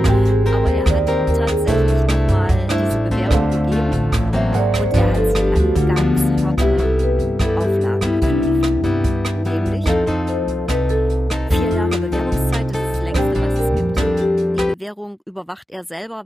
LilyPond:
<<
  \new Staff \with { instrumentName = "Grand piano" } { \time 4/4 \key c \major \tempo 4 = 146 <c' bes' g''>1 | <d' a' c'' e''>2~ <d' a' c'' e''>8 <d' a' c'' e''>4. | <d' a' c'' f''>2. <c' aes' bes' ges''>4 | <d' g' b' f''>1 |
<g' b' e''>1~ | <g' b' e''>1 | <ees' a' c'' f''>1~ | <ees' a' c'' f''>1 |
<d' bes' c'' g''>1 | }
  \new Staff \with { instrumentName = "Marimba" } { \time 4/4 \key c \major g'8 aes'8 bes'8 c''8 d''8 c''8 bes'8 aes'8 | a'2 r2 | r2 r8 e''8 d''8 c''8 | b'8 a'8 g'8 fis'8 f'8 b8 r4 |
g'8 a'8 b'4 a'8 g'4 e'8 | d'8 e'2 r4. | a'4 c''4 b'8 a'4. | ees'8 f'2 r4. |
g'4 bes'4 a'8 g'4. | }
  \new Staff \with { instrumentName = "Nylon-string guitar" } { \time 4/4 \key c \major << { <c' g' bes'>4 <c' g' bes'>4. <c' g' bes'>4. | <a d' e'>4 <a d' e'>4 r8 <a d' e'>4 <a c' f'>8~ | <a c' f'>4 <a c' f'>4. <fis bes c'>4. | <f b d'>4 <f b d'>4 r8 <f b d'>4. |
<g b e'>8 <g b e'>4. <g b e'>4. <g b e'>8 | <g b e'>4. <g b e'>4. <g b e'>8 r8 | <c' ees' a'>8 <c' ees' a'>4. <c' ees' a'>4. <c' ees' a'>8 | <c' ees' a'>4 r8 <c' ees' a'>4. <c' ees' a'>4 |
<g c' d'>8 <g c' d'>4. <g c' d'>4. <c' g' b'>8 | } \\ { aes2 ees2 | c2 g2 | d2 a,4 r4 | g,2 d2 |
c2 g,2 | c2 g,2 | f2 c2 | f2 c2 |
bes,2 f2 | } >> }
  \new Staff \with { instrumentName = "Upright bass" } { \clef bass \time 4/4 \key c \major aes,,4. ees,8 ees,4 ees,4 | c,4. g,8 g,4 a,,4 | d,4. a,,8 a,,4 aes,,4 | g,,4. d,8 d,4 d,4 |
c,8 c,4 g,8 g,2 | c,8 c,4 g,8 g,2 | f,8 f,4 c,8 c,2 | f,8 f,4 c,8 c,2 |
bes,,8 bes,,4 f,8 f,2 | }
  \new DrumStaff \with { instrumentName = "Drums" } \drummode { \time 4/4 <hh bd ss>8 hh8 hh8 <hh bd>8 <hh bd ss>8 hh8 hh8 <hh bd ss>8 | <hh bd>8 hh8 <hh ss>8 <hh bd>8 <hh bd>8 <hh ss>8 hh8 <hh bd>8 | <hh bd ss>8 hh8 hh8 <hh bd>8 <hh bd ss>8 hh8 hh8 <hh bd ss>8 | <hh bd>8 hh8 <hh ss>8 <hh bd>8 <hh bd>8 <hh ss>8 hh8 <hh bd>8 |
<hh bd ss>8 hh8 hh8 <hh bd>8 <hh bd ss>8 hh8 hh8 <hh bd ss>8 | <hh bd>8 hh8 <hh ss>8 <hh bd>8 <hh bd>8 <hh ss>8 hh8 <hh bd>8 | <hh bd ss>8 hh8 hh8 <hh bd>8 <hh bd ss>8 hh8 hh8 <hh bd ss>8 | <hh bd>8 hh8 <hh ss>8 <hh bd>8 <hh bd>8 <hh ss>8 hh8 <hh bd>8 |
<hh bd ss>8 hh8 hh8 <hh bd>8 <hh bd ss>8 hh8 hh8 <hh bd ss>8 | }
>>